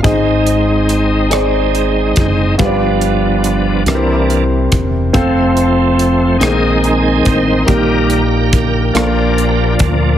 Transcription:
<<
  \new Staff \with { instrumentName = "Grand piano" } { \time 6/8 \key aes \lydian \tempo 4. = 47 <ees' aes' c'' ees''>4 r8 <ees' aes' c'' d''>4 r8 | <f' g' b' c'' d''>4 r8 <e' g' bes' ces'' c''>4 r8 | <c' f' a' c''>4 r8 <c' d' ees' aes' bes'>4 r8 | <bes ees' g' bes'>4 r8 <bes d' f' a' bes'>4 r8 | }
  \new Staff \with { instrumentName = "Grand piano" } { \clef bass \time 6/8 \key aes \lydian aes,4. r4. | g,4. c4. | r4. bes4. | bes,4. bes,4. | }
  \new Staff \with { instrumentName = "Tonewheel organ" } { \time 6/8 \key aes \lydian << { r2. | r2. | r4. aes'4 c''8 | bes'2~ bes'8 r8 | } \\ { r2. | r2. | r4. ees'4. | g'2~ g'8 r8 | } >> }
  \new Staff \with { instrumentName = "Tonewheel organ" } { \time 6/8 \key aes \lydian <aes c' ees'>2. | <f b d'>4. <e bes d'>8 r4 | <f a c'>4. <ees aes c'>4. | <ees g bes>8 r4 <f bes d'>4. | }
  \new Staff \with { instrumentName = "Fingered electric bass" } { \clef bass \time 6/8 \key aes \lydian aes,,2~ aes,,8 ges,,8 | g,,4. c,4 e,,8 | f,,4. bes,,4 a,,8 | bes,,4. bes,,4 d,8 | }
  \new DrumStaff \with { instrumentName = "Drums" } \drummode { \time 6/8 <hh bd>8 hh8 hh8 <hh ss>8 hh8 <hh bd>8 | <hh bd>8 hh8 hh8 <hh ss>8 hh8 <hh bd>8 | <hh bd>8 hh8 hh8 <hh ss>8 hh8 <hh bd>8 | <hh bd>8 hh8 <hh bd>8 <hh ss>8 hh8 <hh bd>8 | }
>>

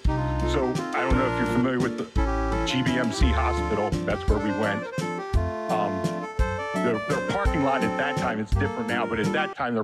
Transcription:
<<
  \new Staff \with { instrumentName = "Bandoneon" } { \time 3/4 \key d \minor \tempo 4 = 170 << { g'16 f'8. a'8 g'8 f'8 a'8 | bes'4. r4. | a'16 g'8. a'8 f'8 e'8. g'16 | a'2 r8 g'8 |
\key f \major a'32 g'32 a'16 c''8 d''8 c''32 bes'32 c''16 a'8 g'8 | f'2~ f'8 a'8 | c''8 d''8 e''8 d''8 c''8 bes'8 | a'2~ a'8 r8 |
g'16 a'8. bes'16 bes'8. a'16 g'8. | } \\ { ees'4. r4. | d'4. r4. | cis'4. r4. | f'2 r4 |
d'4. r4. | a2~ a8 r8 | a'4. r4. | c'2~ c'8 r8 |
bes4. r4. | } >> }
  \new Staff \with { instrumentName = "Clarinet" } { \time 3/4 \key d \minor ees'16 d'8. f'8 ees'8 c'8 f'8 | f'4. r4. | e'16 e'8. e'8 d'8 cis'8. e'16 | f'2 r4 |
\key f \major r2. | r2. | r2. | r2. |
r2. | }
  \new Staff \with { instrumentName = "Steel-string acoustic guitar" } { \time 3/4 \key d \minor r4 <a c' ees' f'>8 r8 <a c' ees' f'>8 r8 | r4 <a bes d' f'>8 r8 <a bes d' f'>8 r8 | r4 <e a cis' e'>8 r8 <e a cis' e'>8 r8 | r4 <f a c' d'>8 r8 <f a c' d'>8 r8 |
\key f \major r4 <f a c' d'>8 r8 <f a c' d'>8 r8 | r4 <f a c' d'>8 r8 <f a c' d'>8 r8 | r4 <fis a c' d'>8 r8 <fis a c' d'>8 r8 | r4 <fis a c' d'>8 r8 <fis a c' d'>8 r8 |
r4 <g bes d' f'>8 r8 <g bes d' f'>8 r8 | }
  \new Staff \with { instrumentName = "Upright bass" } { \clef bass \time 3/4 \key d \minor c,2 r4 | bes,,2 r4 | a,,2 r4 | d,2 g,8 f,8 |
\key f \major f,8 r2 r8 | f,8 r2 r8 | fis,8 r2 r8 | fis,8 r2 r8 |
g,8 r2 r8 | }
  \new DrumStaff \with { instrumentName = "Drums" } \drummode { \time 3/4 <bd cymr>4 cymr4 <cymr sn>8 cymr8 | <bd cymr>4 cymr4 <cymr sn>8 cymr8 | <bd cymr>4 cymr4 <cymr sn>8 cymr8 | <bd cymr>4 cymr4 <cymr sn>8 cymr8 |
<hh bd>4 hh4 <hh sn>4 | <hh bd>4 hh4 <hh sn>4 | <hh bd>4 hh4 <hh sn>4 | <hh bd>4 hh4 <hh sn>4 |
<hh bd>4 hh4 <hh sn>4 | }
>>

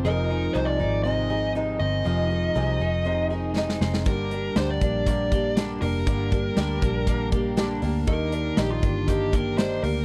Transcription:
<<
  \new Staff \with { instrumentName = "Lead electric guitar" } { \time 4/4 \key f \dorian \tempo 4 = 120 bes'4 c''16 d''8. ees''4 r8 ees''8~ | ees''2~ ees''8 r4. | bes'4 c''16 d''8. d''4 r8 bes'8~ | bes'2~ bes'8 r4. |
bes'4 g'16 f'8. g'8 bes'8 c''8 bes'8 | }
  \new Staff \with { instrumentName = "Clean electric guitar" } { \time 4/4 \key f \dorian f8 ees'8 aes'8 ees'8 c'8 aes'8 ees'8 c'8 | f8 ees'8 aes'8 ees'8 c'8 aes'8 ees'8 c'8 | g,8 d'8 g'8 d'8 bes8 g'8 d'8 bes8 | g,8 d'8 g'8 d'8 bes8 g'8 d'8 bes8 |
ees8 d'8 g'8 d'8 bes8 g'8 d'8 bes8 | }
  \new Staff \with { instrumentName = "Twelve-string acoustic guitar" } { \clef bass \time 4/4 \key f \dorian <f, c ees aes ees'>8 <ees aes ees'>8 <f, c ees aes ees'>8 <ees aes ees'>8 <c ees aes ees'>8 <ees aes ees'>8 <f, c ees aes ees'>8 <ees aes ees'>8 | <f, c ees aes ees'>8 <ees aes ees'>8 <f, c ees aes ees'>8 <ees aes ees'>8 <c ees aes ees'>8 <ees aes ees'>8 <f, c ees aes ees'>8 <ees aes ees'>8 | <g, d g bes d'>8 <g bes d'>8 <g, d g bes d'>8 <g bes d'>8 <d g bes d'>8 <g bes d'>8 <g, d g bes d'>8 <g bes d'>8 | <g, d g bes d'>8 <g bes d'>8 <g, d g bes d'>8 <g bes d'>8 <d g bes d'>8 <g bes d'>8 <g, d g bes d'>8 <g bes d'>8 |
<ees g bes d'>8 <g bes d'>8 <ees g bes d'>8 <g bes d'>8 <ees g bes d'>8 <g bes d'>8 <ees g bes d'>8 <g bes d'>8 | }
  \new Staff \with { instrumentName = "Picked electric bass" } { \clef bass \time 4/4 \key f \dorian f,,4 c,8 aes,,2 g,,8 | f,,4 c,8 f,,2 f,,8 | g,,4 d,8 bes,,2 f,,8 | g,,4 d,8 bes,,2 d,8 |
ees,4 bes,,8 g,,2 d,8 | }
  \new DrumStaff \with { instrumentName = "Drums" } \drummode { \time 4/4 r4 r4 r4 r4 | r4 r4 r4 sn16 sn16 sn16 sn16 | <hh bd>8 hh8 <hh sn>8 <hh bd>8 <hh bd>8 <hh bd>8 <hh sn>8 hho8 | <hh bd>8 <hh bd>8 <hh sn>8 <hh bd>8 <hh bd>8 <hh bd>8 <hh sn>8 hho8 |
<hh bd>8 hh8 <hh sn>8 <hh bd>8 <hh bd>8 <hh bd>8 <hh sn>8 hho8 | }
>>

